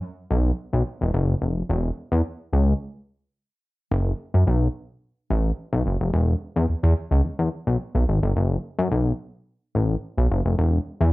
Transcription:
0.30 0.51 B1 loud
0.73 0.83 B1 medium
1.01 1.11 E1 loud
1.14 1.35 F#1 loud
1.42 1.62 F1 medium
1.70 1.90 E1 loud
2.12 2.22 E2 loud
2.53 2.74 C#2 medium
3.92 4.12 F#1 loud
4.34 4.44 F#2 medium
4.47 4.68 B1 medium
5.30 5.51 A1 loud
5.73 5.83 B1 loud
5.86 5.97 F#1 medium
6.01 6.10 F1 loud
6.14 6.34 E1 loud
6.56 6.66 E2 loud
6.69 6.75 E2 soft
6.83 6.93 E2 loud
7.11 7.21 C#2 loud
7.39 7.49 E2 medium
7.67 7.77 B1 medium
7.95 8.05 B1 medium
8.08 8.19 G#1 medium
8.23 8.33 G1 loud
8.36 8.57 F#1 loud
8.78 8.88 F#2 loud
8.91 9.12 B1 loud
9.75 9.96 A1 medium
10.17 10.27 B1 medium
10.30 10.42 F#1 loud
10.45 10.55 F1 loud
10.58 10.79 E1 loud
11.01 11.11 E2 loud

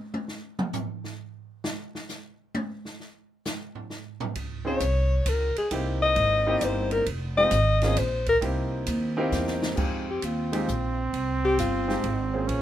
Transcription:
0.14 high tom medium
0.28 snare soft
0.59 mid tom loud
0.73 floor tom medium
0.73 hi-hat pedal medium
1.04 snare soft
1.64 snare loud
1.95 snare medium
2.09 snare soft
2.09 hi-hat pedal medium
2.55 high tom loud
2.85 snare soft
3.00 snare soft
3.45 snare medium
3.45 hi-hat pedal medium
3.75 floor tom medium
3.90 snare soft
4.20 floor tom loud
4.35 4.79 C#2 medium
4.35 kick soft
4.35 ride medium
4.65 4.79 C4 medium
4.65 4.79 C#4 medium
4.65 4.79 D#4 medium
4.65 4.80 F4 medium
4.65 4.80 G#4 medium
4.65 5.31 C#5 loud
4.80 5.25 C2 medium
4.80 kick soft
4.80 hi-hat pedal medium
4.80 ride medium
5.26 5.54 C#2 medium
5.26 5.57 A#4 medium
5.26 kick soft
5.26 hi-hat pedal medium
5.26 ride medium
5.56 5.71 G#4 loud
5.56 muted upright bass stroke soft
5.56 ride medium
5.71 6.15 C2 medium
5.71 6.41 A#3 medium
5.71 6.41 C4 medium
5.71 6.41 D#4 medium
5.71 6.41 E4 medium
5.71 6.41 G4 medium
5.71 kick soft
5.71 ride medium
6.03 6.66 D#5 loud
6.16 6.60 G#1 loud
6.16 ride medium
6.46 7.04 A#3 medium
6.46 7.04 C4 medium
6.46 7.04 D#4 medium
6.46 7.04 E4 medium
6.46 7.04 G4 medium
6.61 7.05 G1 medium
6.61 6.91 C5 loud
6.61 kick soft
6.61 hi-hat pedal medium
6.61 ride medium
6.91 7.06 A#4 loud
6.91 ride medium
7.06 7.50 F1 medium
7.06 kick soft
7.06 ride medium
7.37 7.51 G#3 medium
7.37 7.50 C4 medium
7.37 7.51 D#4 medium
7.37 7.51 F4 medium
7.37 7.51 G4 medium
7.37 8.00 D#5 loud
7.51 7.95 G#1 loud
7.51 kick soft
7.51 hi-hat pedal medium
7.51 ride medium
7.82 7.96 A#3 medium
7.82 7.96 C4 medium
7.82 7.96 C#4 medium
7.82 7.96 F4 medium
7.82 7.97 G#4 medium
7.82 snare medium
7.82 ride soft
7.97 8.40 A#1 medium
7.97 8.28 C5 loud
7.97 kick soft
7.97 hi-hat pedal medium
7.97 ride medium
8.26 8.37 A#4 loud
8.26 kick soft
8.26 ride soft
8.41 8.86 C2 medium
8.41 9.11 A#3 medium
8.41 9.11 C4 medium
8.41 9.11 D#4 medium
8.41 9.11 E4 medium
8.41 9.11 G4 medium
8.41 kick soft
8.41 ride medium
8.86 9.31 D#2 loud
8.86 kick soft
8.86 hi-hat pedal medium
8.86 ride medium
9.17 9.74 A#3 loud
9.17 9.74 C4 medium
9.17 9.75 D#4 medium
9.17 9.74 E4 medium
9.17 9.75 G4 medium
9.32 9.76 E2 loud
9.32 snare medium
9.32 hi-hat pedal medium
9.47 snare medium
9.62 snare loud
9.76 10.21 F2 medium
9.76 10.04 G#3 medium
9.76 10.04 C4 medium
9.76 12.49 C4 medium
9.76 10.04 D#4 soft
9.76 10.04 F4 medium
9.76 10.05 G4 medium
9.76 kick medium
9.76 crash medium
10.10 10.27 G4 medium
10.22 10.66 D#2 medium
10.22 10.99 F4 medium
10.22 kick soft
10.22 hi-hat pedal medium
10.22 ride medium
10.52 10.66 G#3 medium
10.52 10.66 C4 medium
10.52 10.66 D#4 medium
10.52 10.66 F4 medium
10.52 10.67 G4 medium
10.52 ride medium
10.68 11.12 A#1 loud
10.68 kick soft
10.68 hi-hat pedal medium
11.13 11.57 C2 medium
11.13 kick soft
11.13 ride medium
11.45 11.58 G4 loud
11.58 12.02 G1 loud
11.58 12.30 F4 medium
11.58 kick soft
11.58 hi-hat pedal soft
11.58 ride medium
11.87 12.01 G#3 medium
11.87 12.01 C4 medium
11.87 12.01 D#4 medium
11.87 12.02 F4 medium
11.87 12.02 G4 medium
11.87 snare soft
12.03 12.47 G#1 medium
12.03 kick soft
12.03 ride medium
12.33 12.61 A#3 medium
12.33 12.61 C#4 medium
12.33 12.61 F4 medium
12.33 12.61 G#4 medium
12.33 12.61 C5 medium
12.48 12.61 A#1 medium
12.48 12.61 C#4 loud
12.48 kick soft
12.48 ride medium

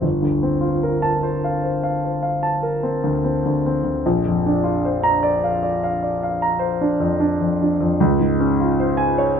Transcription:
0.01 4.00 G1 soft
0.22 0.55 D2 soft
0.43 0.75 C4 soft
0.61 0.95 F4 soft
0.83 1.16 A#4 soft
1.02 1.36 A5 medium
1.23 1.57 C5 medium
1.44 1.77 F5 soft
1.64 1.97 C5 soft
1.83 2.16 F5 soft
2.05 2.37 C5 soft
2.23 2.56 F5 soft
2.43 2.76 A5 soft
2.63 2.96 A#4 soft
2.83 3.16 C4 soft
3.04 3.36 D2 soft
3.25 3.56 C4 soft
3.45 3.77 D2 soft
3.66 3.98 C4 soft
3.84 4.05 D2 soft
4.06 7.95 A#1 medium
4.26 4.58 F2 soft
4.46 4.78 D4 soft
4.64 4.96 F4 soft
4.85 5.16 C5 soft
5.03 5.36 A#5 medium
5.23 5.55 D5 medium
5.44 5.76 F5 medium
5.63 5.95 D5 soft
5.84 6.15 F5 medium
6.03 6.35 D5 soft
6.23 6.55 F5 soft
6.42 6.74 A#5 medium
6.59 6.92 C5 medium
6.81 7.13 D4 soft
7.00 7.32 F2 soft
7.20 7.51 D4 soft
7.41 7.71 F2 soft
7.61 7.92 D4 soft
7.80 7.99 F2 soft
8.00 9.40 C#2 medium
8.20 8.51 G#2 soft
8.40 8.71 C#4 soft
8.60 8.91 F4 soft
8.80 9.11 C5 medium
8.97 9.30 G#5 medium
9.18 9.40 C#5 medium

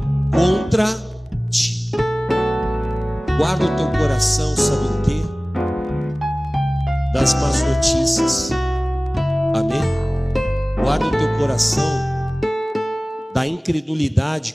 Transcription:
0.00 0.53 C#2 loud
0.00 1.17 G#4 medium
0.33 0.59 E3 medium
0.33 0.59 A#3 medium
0.33 0.60 C#4 medium
0.33 0.60 D4 medium
0.33 0.60 F#4 medium
0.56 muted upright bass stroke soft
0.67 1.29 B1 medium
1.32 1.94 A#1 medium
1.93 1.98 G#4 medium
1.98 2.59 B1 medium
1.98 2.28 A4 medium
2.28 3.22 F#3 medium
2.28 3.23 A3 medium
2.28 3.23 B3 medium
2.28 3.23 D4 medium
2.28 2.39 E4 medium
2.28 3.24 A4 loud
2.37 3.27 F#4 medium
2.63 3.14 A1 medium
3.16 muted upright bass stroke soft
3.27 3.90 D2 medium
3.27 3.58 F#4 medium
3.59 3.85 F#3 medium
3.59 3.86 A3 medium
3.59 3.86 B3 medium
3.59 3.86 D4 medium
3.59 3.91 E4 medium
3.59 3.86 F#4 medium
3.93 4.55 G#1 medium
3.93 4.58 F#4 medium
4.57 5.20 G1 medium
4.57 5.07 F3 medium
4.57 5.08 G3 medium
4.57 5.07 G#3 soft
4.57 5.08 B3 medium
4.57 5.08 D4 medium
4.57 6.50 G#4 medium
5.23 5.74 F2 medium
5.54 6.05 F3 medium
5.54 6.05 G#3 medium
5.54 6.05 B3 medium
5.54 6.05 D4 medium
5.54 6.06 F4 medium
5.77 muted upright bass stroke soft
5.88 6.50 D2 medium
6.21 6.52 G#5 medium
6.54 7.16 C#2 medium
6.54 6.84 G5 medium
6.87 7.17 F5 medium
7.18 7.81 C2 loud
7.18 7.68 G3 medium
7.18 7.68 B3 medium
7.18 7.69 C4 medium
7.18 7.69 D4 medium
7.18 7.69 E4 medium
7.18 7.54 G4 medium
7.53 8.03 E4 medium
7.84 8.35 B1 medium
8.03 8.17 D4 medium
8.16 8.42 G3 medium
8.16 8.42 B3 medium
8.16 8.43 C4 medium
8.16 8.43 D4 medium
8.16 8.43 E4 medium
8.16 8.27 E4 medium
8.38 muted upright bass stroke soft
8.49 9.11 C2 medium
8.49 9.17 F#4 medium
9.14 9.76 F#1 medium
9.14 9.66 E4 medium
9.70 9.82 G4 medium
9.80 10.42 F1 loud
9.80 10.35 A4 medium
10.35 11.00 C5 loud
10.45 10.96 G1 medium
10.77 11.70 G3 medium
10.77 11.71 A3 medium
10.77 11.71 C4 medium
10.77 11.71 D#4 medium
10.77 11.72 F4 medium
10.99 11.12 B4 loud
10.99 muted upright bass stroke soft
11.11 11.72 A1 medium
11.11 11.72 A4 medium
11.72 12.38 F1 medium
11.72 11.76 F#4 medium
11.77 12.26 G4 medium
12.43 12.74 A4 loud
12.75 13.59 A4 loud

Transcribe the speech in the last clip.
contra ti. Guarda o teu coração, sabe do que? Das más notícias. Amém? Guarda o teu coração da incredulidade